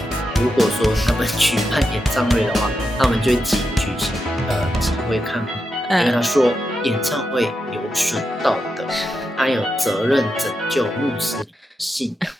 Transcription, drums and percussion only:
0.11 closed hi-hat
0.36 kick, closed hi-hat
0.60 snare, closed hi-hat, tambourine
0.84 kick, open hi-hat
1.08 kick, closed hi-hat
1.33 closed hi-hat
1.57 snare, closed hi-hat, tambourine
1.81 kick, closed hi-hat
2.06 kick, closed hi-hat
2.30 kick, closed hi-hat
2.55 snare, closed hi-hat, tambourine
2.80 open hi-hat
3.04 kick, closed hi-hat
3.28 closed hi-hat
3.53 snare, closed hi-hat, tambourine
3.77 kick, closed hi-hat
4.02 snare
4.14 snare
4.38 high tom
4.50 mid tom, tambourine
4.63 mid tom
4.75 floor tom
4.87 floor tom

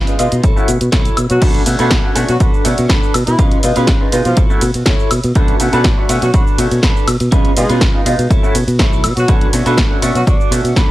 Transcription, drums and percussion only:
0.07 closed hi-hat, shaker
0.19 open hi-hat, shaker
0.32 closed hi-hat, shaker
0.43 kick, closed hi-hat, shaker
0.57 shaker
0.68 open hi-hat, shaker
0.81 closed hi-hat, shaker
0.92 kick, snare, closed hi-hat, shaker
1.05 closed hi-hat, shaker
1.17 open hi-hat, high woodblock, shaker
1.30 closed hi-hat, shaker
1.42 kick, closed hi-hat, crash, shaker
1.54 closed hi-hat
1.66 open hi-hat, ride, shaker
1.79 closed hi-hat, shaker
1.91 kick, snare, closed hi-hat, shaker
2.16 open hi-hat, ride, shaker
2.29 closed hi-hat, shaker
2.40 kick, closed hi-hat, shaker
2.54 shaker
2.65 open hi-hat, ride, shaker
2.78 closed hi-hat, shaker
2.89 kick, snare, closed hi-hat, shaker
3.03 shaker
3.14 open hi-hat, ride, high woodblock, shaker
3.27 closed hi-hat, shaker
3.39 kick, closed hi-hat, shaker
3.52 closed hi-hat
3.63 open hi-hat, ride, shaker
3.76 closed hi-hat, shaker
3.87 kick, snare, closed hi-hat, shaker
4.12 open hi-hat, ride, shaker
4.25 closed hi-hat, shaker
4.37 kick, closed hi-hat, shaker
4.50 shaker
4.61 open hi-hat, ride, shaker
4.74 closed hi-hat, shaker
4.86 kick, snare, closed hi-hat, shaker
4.99 shaker
5.11 open hi-hat, ride, high woodblock, shaker
5.24 closed hi-hat, shaker
5.35 kick, closed hi-hat, shaker
5.48 closed hi-hat
5.60 open hi-hat, ride, shaker
5.73 closed hi-hat, shaker
5.84 kick, snare, closed hi-hat, shaker
6.09 open hi-hat, ride, shaker
6.22 closed hi-hat, shaker
6.34 kick, closed hi-hat, shaker
6.47 shaker
6.59 open hi-hat, ride, shaker
6.72 closed hi-hat, shaker
6.83 kick, snare, closed hi-hat, shaker
6.97 shaker
7.08 open hi-hat, ride, high woodblock, shaker
7.20 closed hi-hat, shaker
7.32 kick, closed hi-hat, shaker
7.45 closed hi-hat
7.57 open hi-hat, ride, shaker
7.70 closed hi-hat, shaker
7.81 kick, snare, closed hi-hat, shaker
8.06 open hi-hat, ride, shaker
8.19 closed hi-hat, shaker
8.30 kick, closed hi-hat, shaker
8.44 shaker
8.55 open hi-hat, ride, shaker
8.68 closed hi-hat, shaker
8.79 kick, snare, closed hi-hat, shaker
8.93 shaker
9.04 open hi-hat, ride, high woodblock, shaker
9.17 closed hi-hat, shaker
9.28 kick, closed hi-hat, shaker
9.41 closed hi-hat
9.53 open hi-hat, ride, shaker
9.66 closed hi-hat, shaker
9.77 kick, snare, closed hi-hat, shaker
10.02 open hi-hat, ride, shaker
10.15 closed hi-hat, shaker
10.27 kick, closed hi-hat, shaker
10.41 shaker
10.52 open hi-hat, ride, shaker
10.65 closed hi-hat, shaker
10.76 kick, snare, closed hi-hat, shaker

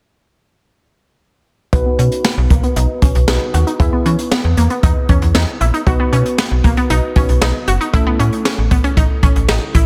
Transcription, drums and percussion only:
1.73 kick, closed hi-hat
1.99 closed hi-hat
2.12 closed hi-hat
2.25 snare
2.50 kick, closed hi-hat
2.63 closed hi-hat
2.76 closed hi-hat
3.02 kick, closed hi-hat
3.15 closed hi-hat
3.28 snare
3.54 closed hi-hat
3.67 closed hi-hat
3.80 kick, closed hi-hat
4.06 closed hi-hat
4.19 closed hi-hat
4.31 snare
4.57 closed hi-hat
4.70 closed hi-hat
4.83 kick, closed hi-hat
5.09 kick, closed hi-hat
5.22 closed hi-hat
5.35 snare
5.61 closed hi-hat
5.74 closed hi-hat
5.87 kick, closed hi-hat
6.13 closed hi-hat
6.25 closed hi-hat
6.38 snare
6.64 kick, closed hi-hat
6.77 closed hi-hat
6.90 closed hi-hat
7.16 kick, closed hi-hat
7.29 closed hi-hat
7.41 snare
7.68 closed hi-hat
7.81 closed hi-hat
7.94 kick, closed hi-hat
8.20 closed hi-hat
8.32 closed hi-hat
8.45 snare
8.71 kick, closed hi-hat
8.84 closed hi-hat
8.97 kick, closed hi-hat
9.23 kick, closed hi-hat
9.36 closed hi-hat
9.48 snare
9.75 kick, closed hi-hat

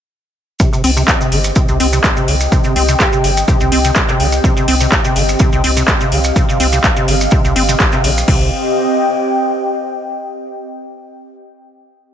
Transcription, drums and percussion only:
0.60 kick, maracas
0.73 maracas
0.84 open hi-hat
0.97 maracas
1.08 kick, clap, maracas
1.21 maracas
1.32 open hi-hat
1.44 maracas
1.56 kick, maracas
1.68 maracas
1.80 open hi-hat
1.93 maracas
2.04 kick, clap, maracas
2.16 maracas
2.28 open hi-hat
2.40 maracas
2.52 kick, maracas
2.64 maracas
2.76 open hi-hat
2.88 maracas
3.00 kick, clap, maracas
3.12 maracas
3.24 open hi-hat
3.37 maracas
3.48 kick, maracas
3.60 maracas
3.72 open hi-hat
3.84 maracas
3.95 kick, clap, maracas
4.09 clap, maracas
4.20 open hi-hat
4.32 maracas
4.44 kick, maracas
4.57 maracas
4.68 open hi-hat
4.80 maracas
4.92 kick, clap, maracas
5.04 maracas
5.16 open hi-hat
5.29 maracas
5.39 kick, maracas
5.52 maracas
5.64 open hi-hat
5.77 maracas
5.88 kick, clap, maracas
6.00 maracas
6.12 open hi-hat
6.24 maracas
6.36 kick, maracas
6.49 maracas
6.60 open hi-hat
6.72 maracas
6.84 kick, clap, maracas
6.96 maracas
7.08 open hi-hat
7.21 maracas
7.31 kick, maracas
7.45 maracas
7.56 open hi-hat
7.69 maracas
7.80 kick, clap, maracas
7.92 clap, maracas
8.04 open hi-hat
8.18 maracas
8.28 kick, crash

